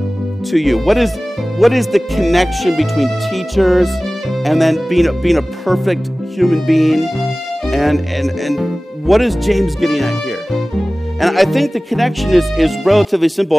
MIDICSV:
0, 0, Header, 1, 4, 480
1, 0, Start_track
1, 0, Key_signature, 0, "major"
1, 0, Tempo, 481928
1, 635, Time_signature, 6, 3, 24, 8
1, 6399, Key_signature, -3, "minor"
1, 12998, End_track
2, 0, Start_track
2, 0, Title_t, "Violin section"
2, 0, Program_c, 0, 48
2, 0, Note_on_c, 0, 71, 63
2, 361, Note_off_c, 0, 71, 0
2, 651, Note_on_c, 0, 72, 65
2, 890, Note_off_c, 0, 72, 0
2, 920, Note_on_c, 0, 76, 71
2, 1142, Note_off_c, 0, 76, 0
2, 1156, Note_on_c, 0, 74, 76
2, 1360, Note_off_c, 0, 74, 0
2, 1383, Note_on_c, 0, 72, 74
2, 2092, Note_off_c, 0, 72, 0
2, 2114, Note_on_c, 0, 76, 75
2, 2357, Note_off_c, 0, 76, 0
2, 2378, Note_on_c, 0, 79, 77
2, 2589, Note_off_c, 0, 79, 0
2, 2613, Note_on_c, 0, 77, 89
2, 2814, Note_on_c, 0, 76, 90
2, 2821, Note_off_c, 0, 77, 0
2, 3484, Note_off_c, 0, 76, 0
2, 3543, Note_on_c, 0, 72, 70
2, 3771, Note_off_c, 0, 72, 0
2, 3793, Note_on_c, 0, 76, 79
2, 4012, Note_off_c, 0, 76, 0
2, 4015, Note_on_c, 0, 74, 76
2, 4222, Note_off_c, 0, 74, 0
2, 4248, Note_on_c, 0, 72, 71
2, 4497, Note_off_c, 0, 72, 0
2, 4513, Note_on_c, 0, 76, 74
2, 4727, Note_on_c, 0, 71, 69
2, 4730, Note_off_c, 0, 76, 0
2, 4936, Note_off_c, 0, 71, 0
2, 4949, Note_on_c, 0, 72, 64
2, 5935, Note_off_c, 0, 72, 0
2, 6402, Note_on_c, 0, 75, 74
2, 6860, Note_off_c, 0, 75, 0
2, 6888, Note_on_c, 0, 77, 94
2, 7106, Note_off_c, 0, 77, 0
2, 7118, Note_on_c, 0, 77, 92
2, 7574, Note_off_c, 0, 77, 0
2, 7600, Note_on_c, 0, 75, 85
2, 7817, Note_off_c, 0, 75, 0
2, 7842, Note_on_c, 0, 72, 67
2, 9035, Note_off_c, 0, 72, 0
2, 9294, Note_on_c, 0, 70, 73
2, 9728, Note_off_c, 0, 70, 0
2, 9746, Note_on_c, 0, 74, 105
2, 9957, Note_off_c, 0, 74, 0
2, 9971, Note_on_c, 0, 74, 97
2, 10424, Note_off_c, 0, 74, 0
2, 10452, Note_on_c, 0, 72, 84
2, 10659, Note_on_c, 0, 70, 55
2, 10669, Note_off_c, 0, 72, 0
2, 10743, Note_off_c, 0, 70, 0
2, 10749, Note_on_c, 0, 68, 58
2, 10832, Note_off_c, 0, 68, 0
2, 10835, Note_on_c, 0, 70, 74
2, 11906, Note_off_c, 0, 70, 0
2, 12142, Note_on_c, 0, 75, 79
2, 12601, Note_off_c, 0, 75, 0
2, 12611, Note_on_c, 0, 77, 86
2, 12819, Note_off_c, 0, 77, 0
2, 12831, Note_on_c, 0, 77, 84
2, 12998, Note_off_c, 0, 77, 0
2, 12998, End_track
3, 0, Start_track
3, 0, Title_t, "Nylon-string guitar"
3, 0, Program_c, 1, 24
3, 153, Note_on_c, 1, 55, 58
3, 162, Note_on_c, 1, 62, 61
3, 165, Note_on_c, 1, 59, 61
3, 170, Note_on_c, 1, 71, 64
3, 300, Note_off_c, 1, 55, 0
3, 305, Note_off_c, 1, 62, 0
3, 306, Note_off_c, 1, 59, 0
3, 309, Note_off_c, 1, 71, 0
3, 385, Note_on_c, 1, 55, 54
3, 396, Note_on_c, 1, 59, 55
3, 403, Note_on_c, 1, 62, 51
3, 406, Note_on_c, 1, 71, 64
3, 534, Note_off_c, 1, 55, 0
3, 539, Note_off_c, 1, 59, 0
3, 542, Note_off_c, 1, 62, 0
3, 544, Note_off_c, 1, 71, 0
3, 623, Note_on_c, 1, 45, 66
3, 628, Note_on_c, 1, 52, 62
3, 635, Note_on_c, 1, 60, 62
3, 638, Note_on_c, 1, 57, 67
3, 639, Note_on_c, 1, 71, 63
3, 640, Note_on_c, 1, 64, 65
3, 788, Note_off_c, 1, 45, 0
3, 790, Note_off_c, 1, 52, 0
3, 794, Note_off_c, 1, 60, 0
3, 796, Note_off_c, 1, 57, 0
3, 796, Note_off_c, 1, 71, 0
3, 797, Note_off_c, 1, 64, 0
3, 901, Note_on_c, 1, 57, 42
3, 901, Note_on_c, 1, 60, 46
3, 904, Note_on_c, 1, 64, 51
3, 917, Note_on_c, 1, 71, 53
3, 1040, Note_off_c, 1, 57, 0
3, 1040, Note_off_c, 1, 60, 0
3, 1042, Note_off_c, 1, 64, 0
3, 1048, Note_off_c, 1, 71, 0
3, 1131, Note_on_c, 1, 57, 43
3, 1141, Note_on_c, 1, 60, 48
3, 1147, Note_on_c, 1, 64, 49
3, 1148, Note_on_c, 1, 71, 57
3, 1271, Note_off_c, 1, 57, 0
3, 1276, Note_off_c, 1, 60, 0
3, 1278, Note_off_c, 1, 64, 0
3, 1279, Note_off_c, 1, 71, 0
3, 1360, Note_on_c, 1, 45, 55
3, 1360, Note_on_c, 1, 52, 58
3, 1367, Note_on_c, 1, 64, 67
3, 1368, Note_on_c, 1, 57, 62
3, 1368, Note_on_c, 1, 71, 64
3, 1370, Note_on_c, 1, 60, 65
3, 1518, Note_off_c, 1, 45, 0
3, 1518, Note_off_c, 1, 52, 0
3, 1522, Note_off_c, 1, 57, 0
3, 1522, Note_off_c, 1, 64, 0
3, 1522, Note_off_c, 1, 71, 0
3, 1523, Note_off_c, 1, 60, 0
3, 1627, Note_on_c, 1, 57, 48
3, 1638, Note_on_c, 1, 60, 52
3, 1645, Note_on_c, 1, 64, 51
3, 1652, Note_on_c, 1, 71, 62
3, 1763, Note_off_c, 1, 57, 0
3, 1769, Note_off_c, 1, 60, 0
3, 1772, Note_off_c, 1, 64, 0
3, 1776, Note_off_c, 1, 71, 0
3, 1854, Note_on_c, 1, 57, 44
3, 1862, Note_on_c, 1, 64, 49
3, 1869, Note_on_c, 1, 60, 50
3, 1875, Note_on_c, 1, 71, 49
3, 1991, Note_off_c, 1, 57, 0
3, 1995, Note_off_c, 1, 64, 0
3, 1999, Note_off_c, 1, 60, 0
3, 2002, Note_off_c, 1, 71, 0
3, 2083, Note_on_c, 1, 45, 54
3, 2088, Note_on_c, 1, 52, 64
3, 2089, Note_on_c, 1, 64, 71
3, 2091, Note_on_c, 1, 57, 67
3, 2093, Note_on_c, 1, 71, 70
3, 2095, Note_on_c, 1, 60, 72
3, 2238, Note_off_c, 1, 45, 0
3, 2241, Note_off_c, 1, 52, 0
3, 2241, Note_off_c, 1, 64, 0
3, 2242, Note_off_c, 1, 57, 0
3, 2243, Note_off_c, 1, 71, 0
3, 2244, Note_off_c, 1, 60, 0
3, 2349, Note_on_c, 1, 57, 45
3, 2358, Note_on_c, 1, 64, 49
3, 2359, Note_on_c, 1, 60, 44
3, 2364, Note_on_c, 1, 71, 50
3, 2482, Note_off_c, 1, 57, 0
3, 2487, Note_off_c, 1, 60, 0
3, 2487, Note_off_c, 1, 64, 0
3, 2490, Note_off_c, 1, 71, 0
3, 2572, Note_on_c, 1, 57, 52
3, 2575, Note_on_c, 1, 60, 47
3, 2582, Note_on_c, 1, 64, 48
3, 2583, Note_on_c, 1, 71, 47
3, 2709, Note_off_c, 1, 57, 0
3, 2710, Note_off_c, 1, 60, 0
3, 2714, Note_off_c, 1, 64, 0
3, 2714, Note_off_c, 1, 71, 0
3, 2804, Note_on_c, 1, 45, 64
3, 2804, Note_on_c, 1, 52, 65
3, 2807, Note_on_c, 1, 60, 58
3, 2811, Note_on_c, 1, 64, 64
3, 2814, Note_on_c, 1, 57, 54
3, 2815, Note_on_c, 1, 71, 69
3, 2957, Note_off_c, 1, 45, 0
3, 2957, Note_off_c, 1, 52, 0
3, 2959, Note_off_c, 1, 60, 0
3, 2961, Note_off_c, 1, 64, 0
3, 2962, Note_off_c, 1, 57, 0
3, 2963, Note_off_c, 1, 71, 0
3, 3062, Note_on_c, 1, 60, 60
3, 3064, Note_on_c, 1, 57, 45
3, 3075, Note_on_c, 1, 64, 57
3, 3080, Note_on_c, 1, 71, 58
3, 3198, Note_off_c, 1, 60, 0
3, 3199, Note_off_c, 1, 57, 0
3, 3204, Note_off_c, 1, 64, 0
3, 3207, Note_off_c, 1, 71, 0
3, 3306, Note_on_c, 1, 57, 47
3, 3311, Note_on_c, 1, 60, 51
3, 3319, Note_on_c, 1, 64, 55
3, 3321, Note_on_c, 1, 71, 55
3, 3434, Note_off_c, 1, 57, 0
3, 3437, Note_off_c, 1, 60, 0
3, 3441, Note_off_c, 1, 64, 0
3, 3442, Note_off_c, 1, 71, 0
3, 3523, Note_on_c, 1, 48, 58
3, 3528, Note_on_c, 1, 60, 66
3, 3529, Note_on_c, 1, 55, 75
3, 3530, Note_on_c, 1, 64, 67
3, 3531, Note_on_c, 1, 72, 76
3, 3675, Note_off_c, 1, 48, 0
3, 3677, Note_off_c, 1, 60, 0
3, 3678, Note_off_c, 1, 55, 0
3, 3678, Note_off_c, 1, 64, 0
3, 3679, Note_off_c, 1, 72, 0
3, 3772, Note_on_c, 1, 55, 47
3, 3774, Note_on_c, 1, 60, 50
3, 3780, Note_on_c, 1, 64, 43
3, 3788, Note_on_c, 1, 72, 47
3, 3910, Note_off_c, 1, 55, 0
3, 3911, Note_off_c, 1, 60, 0
3, 3914, Note_off_c, 1, 64, 0
3, 3918, Note_off_c, 1, 72, 0
3, 3991, Note_on_c, 1, 55, 50
3, 3996, Note_on_c, 1, 60, 51
3, 3996, Note_on_c, 1, 64, 54
3, 4009, Note_on_c, 1, 72, 46
3, 4134, Note_off_c, 1, 55, 0
3, 4136, Note_off_c, 1, 60, 0
3, 4136, Note_off_c, 1, 64, 0
3, 4143, Note_off_c, 1, 72, 0
3, 4233, Note_on_c, 1, 48, 57
3, 4234, Note_on_c, 1, 55, 60
3, 4241, Note_on_c, 1, 64, 60
3, 4242, Note_on_c, 1, 60, 65
3, 4245, Note_on_c, 1, 72, 69
3, 4387, Note_off_c, 1, 48, 0
3, 4388, Note_off_c, 1, 55, 0
3, 4391, Note_off_c, 1, 64, 0
3, 4392, Note_off_c, 1, 60, 0
3, 4393, Note_off_c, 1, 72, 0
3, 4503, Note_on_c, 1, 55, 57
3, 4504, Note_on_c, 1, 60, 53
3, 4511, Note_on_c, 1, 64, 54
3, 4514, Note_on_c, 1, 72, 58
3, 4633, Note_off_c, 1, 55, 0
3, 4634, Note_off_c, 1, 60, 0
3, 4637, Note_off_c, 1, 64, 0
3, 4639, Note_off_c, 1, 72, 0
3, 4714, Note_on_c, 1, 55, 49
3, 4724, Note_on_c, 1, 64, 51
3, 4725, Note_on_c, 1, 60, 47
3, 4736, Note_on_c, 1, 72, 53
3, 4854, Note_off_c, 1, 55, 0
3, 4859, Note_off_c, 1, 60, 0
3, 4859, Note_off_c, 1, 64, 0
3, 4865, Note_off_c, 1, 72, 0
3, 4947, Note_on_c, 1, 48, 66
3, 4949, Note_on_c, 1, 55, 69
3, 4949, Note_on_c, 1, 60, 68
3, 4951, Note_on_c, 1, 64, 68
3, 4957, Note_on_c, 1, 72, 69
3, 5104, Note_off_c, 1, 48, 0
3, 5105, Note_off_c, 1, 55, 0
3, 5105, Note_off_c, 1, 60, 0
3, 5105, Note_off_c, 1, 64, 0
3, 5108, Note_off_c, 1, 72, 0
3, 5208, Note_on_c, 1, 55, 50
3, 5216, Note_on_c, 1, 60, 49
3, 5222, Note_on_c, 1, 64, 45
3, 5223, Note_on_c, 1, 72, 57
3, 5347, Note_off_c, 1, 55, 0
3, 5350, Note_off_c, 1, 60, 0
3, 5353, Note_off_c, 1, 64, 0
3, 5354, Note_off_c, 1, 72, 0
3, 5443, Note_on_c, 1, 55, 47
3, 5446, Note_on_c, 1, 60, 47
3, 5449, Note_on_c, 1, 64, 52
3, 5459, Note_on_c, 1, 72, 49
3, 5580, Note_off_c, 1, 55, 0
3, 5582, Note_off_c, 1, 60, 0
3, 5583, Note_off_c, 1, 64, 0
3, 5588, Note_off_c, 1, 72, 0
3, 5671, Note_on_c, 1, 48, 68
3, 5679, Note_on_c, 1, 55, 67
3, 5681, Note_on_c, 1, 60, 75
3, 5684, Note_on_c, 1, 72, 79
3, 5687, Note_on_c, 1, 64, 66
3, 5829, Note_off_c, 1, 48, 0
3, 5833, Note_off_c, 1, 55, 0
3, 5834, Note_off_c, 1, 60, 0
3, 5836, Note_off_c, 1, 72, 0
3, 5837, Note_off_c, 1, 64, 0
3, 5922, Note_on_c, 1, 55, 60
3, 5927, Note_on_c, 1, 60, 55
3, 5939, Note_on_c, 1, 64, 66
3, 5939, Note_on_c, 1, 72, 76
3, 6068, Note_off_c, 1, 55, 0
3, 6070, Note_off_c, 1, 60, 0
3, 6076, Note_off_c, 1, 64, 0
3, 6076, Note_off_c, 1, 72, 0
3, 6145, Note_on_c, 1, 55, 53
3, 6157, Note_on_c, 1, 60, 49
3, 6163, Note_on_c, 1, 64, 64
3, 6169, Note_on_c, 1, 72, 57
3, 6296, Note_off_c, 1, 55, 0
3, 6301, Note_off_c, 1, 60, 0
3, 6304, Note_off_c, 1, 64, 0
3, 6307, Note_off_c, 1, 72, 0
3, 6389, Note_on_c, 1, 48, 75
3, 6392, Note_on_c, 1, 55, 65
3, 6394, Note_on_c, 1, 60, 75
3, 6394, Note_on_c, 1, 63, 68
3, 6397, Note_on_c, 1, 67, 75
3, 6552, Note_off_c, 1, 48, 0
3, 6553, Note_off_c, 1, 55, 0
3, 6554, Note_off_c, 1, 60, 0
3, 6554, Note_off_c, 1, 63, 0
3, 6556, Note_off_c, 1, 67, 0
3, 6865, Note_on_c, 1, 55, 55
3, 6870, Note_on_c, 1, 60, 55
3, 6875, Note_on_c, 1, 63, 55
3, 6885, Note_on_c, 1, 67, 58
3, 7017, Note_off_c, 1, 55, 0
3, 7019, Note_off_c, 1, 60, 0
3, 7022, Note_off_c, 1, 63, 0
3, 7027, Note_off_c, 1, 67, 0
3, 7085, Note_on_c, 1, 48, 75
3, 7086, Note_on_c, 1, 55, 62
3, 7089, Note_on_c, 1, 63, 67
3, 7092, Note_on_c, 1, 60, 64
3, 7101, Note_on_c, 1, 67, 67
3, 7260, Note_off_c, 1, 48, 0
3, 7260, Note_off_c, 1, 55, 0
3, 7262, Note_off_c, 1, 63, 0
3, 7263, Note_off_c, 1, 60, 0
3, 7268, Note_off_c, 1, 67, 0
3, 7594, Note_on_c, 1, 60, 55
3, 7595, Note_on_c, 1, 55, 57
3, 7597, Note_on_c, 1, 63, 60
3, 7610, Note_on_c, 1, 67, 60
3, 7739, Note_off_c, 1, 60, 0
3, 7740, Note_off_c, 1, 55, 0
3, 7741, Note_off_c, 1, 63, 0
3, 7747, Note_off_c, 1, 67, 0
3, 7809, Note_on_c, 1, 53, 63
3, 7814, Note_on_c, 1, 60, 73
3, 7819, Note_on_c, 1, 63, 69
3, 7819, Note_on_c, 1, 69, 79
3, 7978, Note_off_c, 1, 53, 0
3, 7981, Note_off_c, 1, 60, 0
3, 7983, Note_off_c, 1, 63, 0
3, 7983, Note_off_c, 1, 69, 0
3, 8296, Note_on_c, 1, 60, 57
3, 8297, Note_on_c, 1, 53, 61
3, 8304, Note_on_c, 1, 63, 54
3, 8311, Note_on_c, 1, 69, 59
3, 8446, Note_off_c, 1, 53, 0
3, 8446, Note_off_c, 1, 60, 0
3, 8450, Note_off_c, 1, 63, 0
3, 8453, Note_off_c, 1, 69, 0
3, 8543, Note_on_c, 1, 53, 69
3, 8551, Note_on_c, 1, 60, 74
3, 8551, Note_on_c, 1, 69, 81
3, 8553, Note_on_c, 1, 63, 85
3, 8701, Note_off_c, 1, 53, 0
3, 8705, Note_off_c, 1, 60, 0
3, 8705, Note_off_c, 1, 63, 0
3, 8705, Note_off_c, 1, 69, 0
3, 9009, Note_on_c, 1, 53, 56
3, 9016, Note_on_c, 1, 60, 63
3, 9025, Note_on_c, 1, 63, 67
3, 9025, Note_on_c, 1, 69, 68
3, 9157, Note_off_c, 1, 53, 0
3, 9161, Note_off_c, 1, 60, 0
3, 9165, Note_off_c, 1, 63, 0
3, 9165, Note_off_c, 1, 69, 0
3, 9250, Note_on_c, 1, 46, 70
3, 9250, Note_on_c, 1, 50, 73
3, 9252, Note_on_c, 1, 58, 71
3, 9256, Note_on_c, 1, 53, 74
3, 9259, Note_on_c, 1, 70, 84
3, 9260, Note_on_c, 1, 62, 76
3, 9408, Note_off_c, 1, 46, 0
3, 9408, Note_off_c, 1, 50, 0
3, 9410, Note_off_c, 1, 58, 0
3, 9411, Note_off_c, 1, 53, 0
3, 9413, Note_off_c, 1, 62, 0
3, 9413, Note_off_c, 1, 70, 0
3, 9738, Note_on_c, 1, 53, 51
3, 9741, Note_on_c, 1, 58, 60
3, 9746, Note_on_c, 1, 62, 62
3, 9756, Note_on_c, 1, 70, 64
3, 9877, Note_off_c, 1, 53, 0
3, 9879, Note_off_c, 1, 58, 0
3, 9881, Note_off_c, 1, 62, 0
3, 9886, Note_off_c, 1, 70, 0
3, 9946, Note_on_c, 1, 53, 80
3, 9948, Note_on_c, 1, 46, 68
3, 9949, Note_on_c, 1, 50, 66
3, 9953, Note_on_c, 1, 58, 75
3, 9954, Note_on_c, 1, 70, 77
3, 9955, Note_on_c, 1, 62, 83
3, 10113, Note_off_c, 1, 53, 0
3, 10114, Note_off_c, 1, 46, 0
3, 10115, Note_off_c, 1, 50, 0
3, 10117, Note_off_c, 1, 58, 0
3, 10118, Note_off_c, 1, 62, 0
3, 10118, Note_off_c, 1, 70, 0
3, 10458, Note_on_c, 1, 53, 57
3, 10462, Note_on_c, 1, 62, 58
3, 10466, Note_on_c, 1, 58, 51
3, 10473, Note_on_c, 1, 70, 68
3, 10596, Note_off_c, 1, 53, 0
3, 10598, Note_off_c, 1, 62, 0
3, 10600, Note_off_c, 1, 58, 0
3, 10603, Note_off_c, 1, 70, 0
3, 10675, Note_on_c, 1, 51, 69
3, 10678, Note_on_c, 1, 55, 81
3, 10682, Note_on_c, 1, 58, 71
3, 10686, Note_on_c, 1, 67, 71
3, 10687, Note_on_c, 1, 63, 72
3, 10838, Note_off_c, 1, 51, 0
3, 10839, Note_off_c, 1, 55, 0
3, 10841, Note_off_c, 1, 58, 0
3, 10843, Note_off_c, 1, 63, 0
3, 10843, Note_off_c, 1, 67, 0
3, 11160, Note_on_c, 1, 55, 50
3, 11164, Note_on_c, 1, 58, 56
3, 11171, Note_on_c, 1, 63, 52
3, 11177, Note_on_c, 1, 67, 54
3, 11309, Note_off_c, 1, 55, 0
3, 11311, Note_off_c, 1, 58, 0
3, 11315, Note_off_c, 1, 63, 0
3, 11318, Note_off_c, 1, 67, 0
3, 11398, Note_on_c, 1, 51, 68
3, 11400, Note_on_c, 1, 58, 70
3, 11402, Note_on_c, 1, 55, 63
3, 11407, Note_on_c, 1, 63, 66
3, 11416, Note_on_c, 1, 67, 59
3, 11563, Note_off_c, 1, 51, 0
3, 11564, Note_off_c, 1, 58, 0
3, 11565, Note_off_c, 1, 55, 0
3, 11567, Note_off_c, 1, 63, 0
3, 11572, Note_off_c, 1, 67, 0
3, 11887, Note_on_c, 1, 55, 62
3, 11887, Note_on_c, 1, 58, 60
3, 11893, Note_on_c, 1, 63, 62
3, 11896, Note_on_c, 1, 67, 64
3, 12037, Note_off_c, 1, 55, 0
3, 12037, Note_off_c, 1, 58, 0
3, 12040, Note_off_c, 1, 63, 0
3, 12042, Note_off_c, 1, 67, 0
3, 12114, Note_on_c, 1, 44, 63
3, 12120, Note_on_c, 1, 51, 66
3, 12122, Note_on_c, 1, 60, 61
3, 12126, Note_on_c, 1, 63, 75
3, 12131, Note_on_c, 1, 56, 65
3, 12134, Note_on_c, 1, 68, 66
3, 12285, Note_off_c, 1, 44, 0
3, 12288, Note_off_c, 1, 51, 0
3, 12289, Note_off_c, 1, 60, 0
3, 12291, Note_off_c, 1, 63, 0
3, 12294, Note_off_c, 1, 56, 0
3, 12295, Note_off_c, 1, 68, 0
3, 12606, Note_on_c, 1, 56, 50
3, 12611, Note_on_c, 1, 60, 55
3, 12623, Note_on_c, 1, 68, 56
3, 12624, Note_on_c, 1, 63, 59
3, 12759, Note_off_c, 1, 56, 0
3, 12761, Note_off_c, 1, 60, 0
3, 12767, Note_off_c, 1, 68, 0
3, 12768, Note_off_c, 1, 63, 0
3, 12852, Note_on_c, 1, 44, 62
3, 12855, Note_on_c, 1, 51, 70
3, 12856, Note_on_c, 1, 56, 67
3, 12859, Note_on_c, 1, 60, 68
3, 12860, Note_on_c, 1, 68, 84
3, 12863, Note_on_c, 1, 63, 73
3, 12998, Note_off_c, 1, 44, 0
3, 12998, Note_off_c, 1, 51, 0
3, 12998, Note_off_c, 1, 56, 0
3, 12998, Note_off_c, 1, 60, 0
3, 12998, Note_off_c, 1, 63, 0
3, 12998, Note_off_c, 1, 68, 0
3, 12998, End_track
4, 0, Start_track
4, 0, Title_t, "Analog synth bass"
4, 0, Program_c, 2, 38
4, 0, Note_on_c, 2, 43, 88
4, 377, Note_off_c, 2, 43, 0
4, 645, Note_on_c, 2, 33, 91
4, 1115, Note_off_c, 2, 33, 0
4, 1374, Note_on_c, 2, 45, 91
4, 1838, Note_off_c, 2, 45, 0
4, 2077, Note_on_c, 2, 33, 90
4, 2545, Note_off_c, 2, 33, 0
4, 2795, Note_on_c, 2, 45, 101
4, 3262, Note_off_c, 2, 45, 0
4, 3504, Note_on_c, 2, 36, 92
4, 3973, Note_off_c, 2, 36, 0
4, 4230, Note_on_c, 2, 48, 92
4, 4696, Note_off_c, 2, 48, 0
4, 4954, Note_on_c, 2, 36, 94
4, 5422, Note_off_c, 2, 36, 0
4, 5672, Note_on_c, 2, 48, 88
4, 6145, Note_off_c, 2, 48, 0
4, 6389, Note_on_c, 2, 48, 92
4, 6863, Note_off_c, 2, 48, 0
4, 7120, Note_on_c, 2, 48, 100
4, 7290, Note_off_c, 2, 48, 0
4, 7604, Note_on_c, 2, 36, 94
4, 7755, Note_off_c, 2, 36, 0
4, 7831, Note_on_c, 2, 41, 92
4, 8296, Note_off_c, 2, 41, 0
4, 8542, Note_on_c, 2, 53, 97
4, 8712, Note_off_c, 2, 53, 0
4, 9015, Note_on_c, 2, 36, 98
4, 9168, Note_off_c, 2, 36, 0
4, 9261, Note_on_c, 2, 34, 92
4, 9723, Note_off_c, 2, 34, 0
4, 9972, Note_on_c, 2, 46, 100
4, 10140, Note_off_c, 2, 46, 0
4, 10454, Note_on_c, 2, 46, 94
4, 10605, Note_off_c, 2, 46, 0
4, 10679, Note_on_c, 2, 39, 98
4, 11153, Note_off_c, 2, 39, 0
4, 11401, Note_on_c, 2, 51, 96
4, 11575, Note_off_c, 2, 51, 0
4, 11901, Note_on_c, 2, 51, 91
4, 12054, Note_off_c, 2, 51, 0
4, 12121, Note_on_c, 2, 32, 97
4, 12598, Note_off_c, 2, 32, 0
4, 12854, Note_on_c, 2, 44, 93
4, 12998, Note_off_c, 2, 44, 0
4, 12998, End_track
0, 0, End_of_file